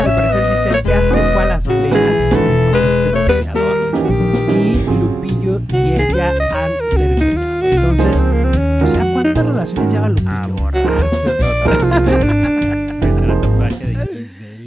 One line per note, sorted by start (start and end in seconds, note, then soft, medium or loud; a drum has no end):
0.04 0.81 A1 medium
0.04 0.31 C#4 medium
0.04 0.34 E5 loud
0.04 open hi-hat soft
0.29 0.69 B3 medium
0.29 0.71 D#5 loud
0.44 closed hi-hat medium
0.70 0.76 A3 medium
0.70 snare medium
0.70 open hi-hat soft
0.74 0.80 C#5 medium
0.84 1.61 E1 medium
0.84 1.12 G#3 medium
0.84 1.15 B4 medium
0.84 open hi-hat soft
1.10 1.23 D#3 medium
1.10 1.24 G#3 medium
1.10 1.51 B3 medium
1.10 1.24 C#4 medium
1.10 1.23 F#4 medium
1.10 1.23 B4 medium
1.10 1.53 D#5 loud
1.24 closed hi-hat soft
1.65 2.15 A1 medium
1.65 1.90 C#3 medium
1.65 open hi-hat soft
1.70 1.92 F#4 medium
1.79 snare soft
1.91 2.04 D#3 medium
1.91 2.32 E3 medium
1.91 2.04 G#3 medium
1.91 2.04 C#4 medium
1.91 2.04 F#4 medium
1.91 2.37 G#4 loud
1.91 2.04 B4 loud
1.91 snare soft
2.04 closed hi-hat medium
2.19 2.31 B1 medium
2.31 2.44 G#1 medium
2.31 2.44 D#3 medium
2.31 2.72 E3 medium
2.31 2.44 G#3 medium
2.31 2.45 C#4 medium
2.31 2.45 F#4 medium
2.31 2.45 B4 medium
2.31 snare medium
2.31 ride medium
2.35 2.73 A4 loud
2.46 3.23 E1 medium
2.72 3.10 G#3 medium
2.72 3.11 B4 loud
2.86 closed hi-hat soft
3.12 3.26 A3 medium
3.12 3.27 C#5 medium
3.12 open hi-hat soft
3.26 4.03 D#2 medium
3.26 3.39 G3 medium
3.26 3.40 B4 medium
3.26 open hi-hat soft
3.40 snare soft
3.54 3.91 G3 medium
3.54 3.92 A#4 medium
3.54 snare soft
3.67 closed hi-hat medium
3.81 snare soft
3.93 4.06 E3 medium
3.93 4.06 A#3 medium
3.93 4.06 C#4 medium
3.93 4.06 D#4 medium
3.93 4.06 G4 medium
3.93 snare soft
4.03 4.09 D#3 soft
4.03 4.12 F#4 medium
4.07 4.70 A#1 medium
4.07 4.75 D#3 medium
4.07 4.76 G4 medium
4.07 high tom soft
4.20 high tom medium
4.33 snare medium
4.48 4.88 E3 medium
4.48 4.89 A#3 medium
4.48 4.89 C#4 medium
4.48 4.89 D#4 medium
4.48 4.89 G4 medium
4.48 snare soft
4.74 4.87 G1 medium
4.74 kick medium
4.74 crash medium
4.87 5.13 G#1 medium
4.87 5.49 C#3 soft
4.87 5.49 F#3 medium
4.87 5.50 C4 soft
4.87 5.50 F4 medium
4.87 5.50 G#4 medium
5.15 muted upright bass stroke soft
5.29 5.68 A#1 medium
5.29 hi-hat pedal soft
5.29 ride medium
5.69 6.08 C2 medium
5.69 ride medium
5.73 5.96 F#4 medium
5.83 snare soft
5.96 6.15 G#4 medium
5.96 snare soft
5.96 ride soft
6.09 6.49 C#2 medium
6.09 hi-hat pedal medium
6.09 ride medium
6.13 6.38 C5 medium
6.36 6.56 D#5 medium
6.36 ride soft
6.50 6.90 D#2 medium
6.50 ride medium
6.55 6.82 C#5 medium
6.80 6.98 A#4 medium
6.91 7.31 C#2 medium
6.91 hi-hat pedal medium
6.91 ride medium
6.97 7.20 F#4 medium
7.17 7.38 D#4 medium
7.17 snare soft
7.17 ride soft
7.31 7.71 D#2 medium
7.31 ride medium
7.37 7.63 F4 medium
7.61 7.79 F#4 loud
7.72 8.12 C2 medium
7.72 hi-hat pedal soft
7.72 ride medium
7.77 7.93 F4 medium
7.91 8.05 D#4 medium
7.98 8.51 F3 medium
7.98 8.51 A#3 medium
7.98 8.51 D#4 medium
7.98 8.51 G#4 medium
7.98 8.51 C5 medium
7.98 snare soft
7.98 ride soft
8.04 8.21 C#4 medium
8.12 8.53 C#2 medium
8.12 ride medium
8.19 8.34 C4 medium
8.32 8.45 A#3 medium
8.44 8.60 C4 medium
8.53 8.93 D#2 loud
8.53 hi-hat pedal medium
8.53 ride medium
8.58 8.85 C#4 medium
8.80 8.94 D#3 medium
8.80 8.94 G#3 medium
8.80 8.93 C#4 medium
8.80 8.93 F#4 medium
8.80 8.94 A#4 medium
8.80 ride soft
8.84 9.00 F4 medium
8.94 9.34 F2 medium
8.94 ride medium
8.99 9.23 F#4 medium
9.24 9.32 D#4 medium
9.35 9.60 A#2 medium
9.35 9.97 F3 soft
9.35 9.97 A#3 soft
9.35 9.97 D#4 medium
9.35 9.97 G#4 medium
9.35 9.97 C5 medium
9.35 hi-hat pedal medium
9.35 ride medium
9.62 muted upright bass stroke soft
9.76 10.15 G#2 medium
9.76 10.00 D#3 medium
9.76 10.00 G#3 medium
9.76 10.01 C#4 medium
9.76 10.00 F#4 medium
9.76 10.00 A#4 medium
9.76 ride medium
10.17 10.56 F#2 medium
10.17 hi-hat pedal soft
10.17 ride medium
10.43 ride soft
10.57 10.97 C#2 medium
10.57 ride medium
10.74 10.90 F#4 medium
10.84 10.97 F3 medium
10.84 10.97 A#3 medium
10.84 10.97 D#4 medium
10.84 10.97 G#4 medium
10.84 11.04 A#4 medium
10.84 10.97 C5 medium
10.98 11.38 D#2 medium
10.98 hi-hat pedal soft
11.02 11.29 C#5 medium
11.12 snare medium
11.26 11.44 C5 medium
11.26 snare medium
11.39 11.79 A#1 medium
11.39 11.67 D5 medium
11.39 kick medium
11.39 snare soft
11.39 crash medium
11.65 12.04 F3 medium
11.65 12.04 A#3 medium
11.65 12.03 D#4 medium
11.65 12.04 G#4 medium
11.65 11.85 A#4 loud
11.65 12.04 C5 medium
11.65 kick medium
11.65 ride soft
11.79 12.19 C2 medium
11.79 hi-hat pedal soft
11.79 ride medium
11.84 12.09 F4 medium
11.94 snare soft
12.06 12.19 F3 medium
12.06 12.19 A#3 soft
12.06 12.25 C4 medium
12.06 12.19 D#4 medium
12.06 12.19 G#4 medium
12.06 12.19 C5 medium
12.06 snare soft
12.06 ride soft
12.20 12.45 G#1 medium
12.20 13.04 D4 medium
12.20 ride medium
12.47 muted upright bass stroke soft
12.61 13.01 G1 medium
12.61 hi-hat pedal soft
12.61 ride medium
12.88 ride soft
13.02 13.41 F1 medium
13.02 13.26 E3 medium
13.02 13.26 A3 medium
13.02 13.26 D4 medium
13.02 13.26 G4 medium
13.02 13.26 B4 medium
13.02 ride medium
13.28 13.64 F3 medium
13.28 13.64 A#3 medium
13.28 13.64 D#4 medium
13.28 13.64 G#4 medium
13.28 13.64 C5 medium
13.43 13.68 G#1 medium
13.43 hi-hat pedal medium
13.43 ride medium
13.70 muted upright bass stroke soft
13.70 snare soft
13.70 ride medium
13.84 14.07 A#1 medium